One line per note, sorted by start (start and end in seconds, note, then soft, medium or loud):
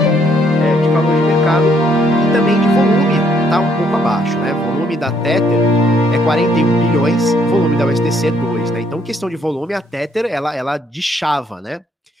0.00 3.76 D#3 soft
0.00 4.76 D#3 soft
0.00 4.76 G3 medium
0.00 3.81 A#3 soft
0.00 3.85 F4 soft
0.00 4.76 F4 medium
0.00 3.89 G4 soft
0.00 4.76 G4 medium
0.04 4.76 A#3 medium
0.04 0.62 C5 medium
0.63 2.41 A#4 medium
5.04 8.66 A#2 soft
5.04 8.96 A#2 soft
5.04 8.67 F3 soft
5.04 8.67 A#3 soft
5.04 8.65 D4 soft
5.04 8.66 A#4 soft
5.04 8.67 A#4 soft
5.13 8.74 A#3 soft
5.20 8.81 D4 soft
5.27 8.88 F4 soft
5.34 8.95 D5 soft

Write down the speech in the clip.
é, de valor de mercado e também de volume tá um pouco abaixo, né? Volume da Tether é 41 bilhões, volume da USDC é 2, né? Então, questão de volume, a Tether, ela, ela chava, né?